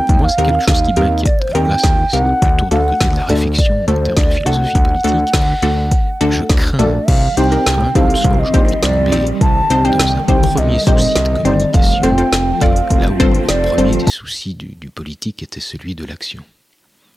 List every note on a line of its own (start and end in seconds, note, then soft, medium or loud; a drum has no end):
0.00 0.25 G5 loud
0.09 0.30 D#2 loud
0.09 kick loud
0.09 closed hi-hat medium
0.24 0.67 F5 loud
0.38 0.59 D#2 medium
0.38 0.64 C4 medium
0.38 0.64 D#4 medium
0.38 0.64 G4 medium
0.38 0.64 A#4 medium
0.38 closed hi-hat medium
0.68 0.88 D#2 loud
0.68 1.22 F5 medium
0.68 kick loud
0.68 snare loud
0.68 closed hi-hat medium
0.96 1.27 D#2 loud
0.96 1.23 C4 medium
0.96 1.23 D#4 medium
0.96 1.23 G4 medium
0.96 1.23 A#4 medium
0.96 closed hi-hat medium
1.25 1.42 D5 medium
1.25 kick loud
1.25 closed hi-hat medium
1.40 1.56 C5 medium
1.55 1.75 D#2 loud
1.55 1.81 C4 medium
1.55 1.81 D#4 medium
1.55 1.81 G4 medium
1.55 1.81 A#4 medium
1.55 2.15 G5 loud
1.55 closed hi-hat medium
1.84 2.04 D#2 loud
1.84 kick loud
1.84 snare loud
1.84 closed hi-hat medium
2.13 2.33 C2 medium
2.13 2.39 C4 medium
2.13 2.39 D#4 medium
2.13 2.39 G4 medium
2.13 2.39 A#4 medium
2.13 2.71 F#5 loud
2.13 closed hi-hat medium
2.42 2.62 D2 loud
2.42 kick loud
2.42 closed hi-hat medium
2.71 2.92 D2 medium
2.71 2.97 A3 medium
2.71 2.97 D4 medium
2.71 2.97 F#4 medium
2.71 2.97 A4 medium
2.71 3.25 F#5 loud
2.71 closed hi-hat medium
3.01 3.21 D2 loud
3.01 kick loud
3.01 snare loud
3.01 closed hi-hat medium
3.29 3.60 D2 loud
3.29 3.56 A3 medium
3.29 3.56 D4 medium
3.29 3.56 F#4 medium
3.29 3.56 A4 medium
3.29 3.36 D5 medium
3.29 closed hi-hat medium
3.58 3.86 D5 medium
3.58 kick loud
3.58 closed hi-hat medium
3.88 4.08 D2 loud
3.88 4.14 A3 medium
3.88 4.14 D4 medium
3.88 4.14 F#4 medium
3.88 4.14 A4 medium
3.88 4.18 C5 medium
3.88 closed hi-hat medium
4.17 4.37 D2 medium
4.17 4.48 D5 medium
4.17 kick loud
4.17 snare loud
4.17 closed hi-hat medium
4.46 4.66 C2 medium
4.46 4.72 A3 medium
4.46 4.72 D4 medium
4.46 4.72 F#4 medium
4.46 4.72 A4 medium
4.46 6.50 F#5 medium
4.46 closed hi-hat medium
4.75 4.95 D2 loud
4.75 kick loud
4.75 closed hi-hat medium
5.04 5.25 D2 loud
5.04 5.30 A3 medium
5.04 5.30 D4 medium
5.04 5.30 F#4 medium
5.04 5.30 A4 medium
5.04 closed hi-hat medium
5.33 5.54 D2 loud
5.33 kick loud
5.33 snare loud
5.33 closed hi-hat medium
5.62 5.93 D2 medium
5.62 5.89 A3 medium
5.62 5.89 D4 medium
5.62 5.89 F#4 medium
5.62 5.89 A4 medium
5.62 closed hi-hat medium
5.91 kick loud
5.91 closed hi-hat medium
6.21 6.41 D2 medium
6.21 6.47 A3 medium
6.21 6.47 D4 medium
6.21 6.47 F#4 medium
6.21 6.47 A4 loud
6.21 closed hi-hat medium
6.49 6.70 D2 loud
6.49 kick loud
6.49 snare loud
6.49 closed hi-hat medium
6.79 6.99 A#1 medium
6.79 7.05 A3 medium
6.79 7.05 D4 medium
6.79 7.05 F#4 medium
6.79 7.05 A4 medium
6.79 7.10 D5 medium
6.79 closed hi-hat medium
7.08 7.29 C2 loud
7.08 11.70 D#3 medium
7.08 11.70 G3 medium
7.08 9.39 C4 medium
7.08 7.39 F5 medium
7.08 kick loud
7.08 closed hi-hat medium
7.08 crash medium
7.37 7.58 C2 loud
7.37 7.50 C4 medium
7.37 7.50 D#4 medium
7.37 7.50 G4 medium
7.37 7.50 C5 medium
7.37 7.97 G5 loud
7.37 closed hi-hat medium
7.52 7.78 C4 medium
7.52 7.78 D#4 medium
7.52 7.78 G4 medium
7.52 7.78 A#4 medium
7.52 closed hi-hat soft
7.66 7.87 C2 loud
7.66 snare loud
7.66 closed hi-hat medium
7.95 8.16 C2 loud
7.95 8.22 C4 medium
7.95 8.22 D#4 medium
7.95 8.22 G4 medium
7.95 8.22 A4 medium
7.95 8.41 F5 loud
7.95 kick loud
7.95 closed hi-hat medium
8.10 closed hi-hat medium
8.24 8.45 C2 loud
8.24 kick medium
8.24 closed hi-hat medium
8.39 8.85 D#5 medium
8.54 8.74 A#1 medium
8.54 8.80 C4 medium
8.54 8.80 D#4 medium
8.54 8.80 G4 medium
8.54 8.80 C5 medium
8.54 kick medium
8.54 closed hi-hat medium
8.68 closed hi-hat medium
8.83 9.13 C2 loud
8.83 9.27 D5 medium
8.83 snare loud
8.83 closed hi-hat medium
9.12 9.32 A#1 medium
9.12 9.38 C4 medium
9.12 9.38 D#4 medium
9.12 9.38 G4 medium
9.12 9.38 D5 medium
9.12 closed hi-hat medium
9.27 closed hi-hat medium
9.41 9.62 C2 loud
9.41 11.72 D3 medium
9.41 9.87 A5 loud
9.41 kick loud
9.41 closed hi-hat medium
9.70 9.91 C2 loud
9.70 9.83 C4 medium
9.70 9.83 D#4 medium
9.70 9.83 G4 medium
9.70 9.83 C5 medium
9.70 closed hi-hat medium
9.85 10.11 C4 medium
9.85 10.11 D#4 medium
9.85 10.11 G4 medium
9.85 10.11 C5 medium
9.85 10.28 G5 loud
9.85 closed hi-hat soft
9.99 10.20 C2 loud
9.99 snare loud
9.99 closed hi-hat medium
10.28 10.49 C2 loud
10.28 10.55 C4 medium
10.28 10.55 D#4 medium
10.28 10.55 G4 medium
10.28 10.55 C5 medium
10.28 10.59 G5 loud
10.28 kick loud
10.28 closed hi-hat medium
10.43 closed hi-hat medium
10.57 10.78 C2 loud
10.57 10.86 D#5 medium
10.57 closed hi-hat medium
10.87 11.07 A#1 medium
10.87 11.13 C4 medium
10.87 11.13 D#4 medium
10.87 11.13 G4 medium
10.87 11.13 C5 medium
10.87 11.47 D#5 loud
10.87 kick medium
10.87 closed hi-hat medium
11.01 closed hi-hat medium
11.16 11.36 C2 loud
11.16 snare loud
11.16 closed hi-hat medium
11.45 11.65 G1 medium
11.45 11.71 C4 medium
11.45 11.71 D#4 medium
11.45 11.71 G4 medium
11.45 11.71 C5 medium
11.45 11.76 D5 medium
11.45 closed hi-hat medium
11.60 closed hi-hat medium
11.74 11.95 F1 loud
11.74 14.10 F3 medium
11.74 14.10 A3 medium
11.74 14.10 C4 medium
11.74 12.05 F5 medium
11.74 kick loud
11.74 closed hi-hat medium
12.03 12.24 F1 loud
12.03 12.16 C4 medium
12.03 12.16 F4 medium
12.03 12.16 A4 medium
12.03 12.16 C5 medium
12.03 12.63 G5 loud
12.03 closed hi-hat medium
12.18 12.44 C4 medium
12.18 12.44 F4 medium
12.18 12.44 A4 medium
12.18 12.44 C5 medium
12.18 closed hi-hat soft
12.32 12.53 F1 loud
12.32 snare loud
12.32 closed hi-hat medium
12.61 12.82 F1 medium
12.61 12.88 C4 medium
12.61 12.88 F4 medium
12.61 12.88 A4 medium
12.61 12.88 D5 medium
12.61 13.05 F5 medium
12.61 kick loud
12.61 closed hi-hat medium
12.76 closed hi-hat medium
12.90 13.11 F1 loud
12.90 kick medium
12.90 closed hi-hat medium
13.20 13.40 G1 loud
13.20 13.46 C4 medium
13.20 13.46 F4 medium
13.20 13.46 A4 medium
13.20 13.46 C5 loud
13.20 kick medium
13.20 closed hi-hat medium
13.34 closed hi-hat medium
13.49 13.69 F1 loud
13.49 13.89 D5 medium
13.49 snare loud
13.49 closed hi-hat medium
13.78 13.98 G1 medium
13.78 14.04 C4 medium
13.78 14.04 F4 medium
13.78 14.04 A4 medium
13.78 14.04 C5 medium
13.78 closed hi-hat medium
13.93 closed hi-hat medium
14.07 14.10 A5 loud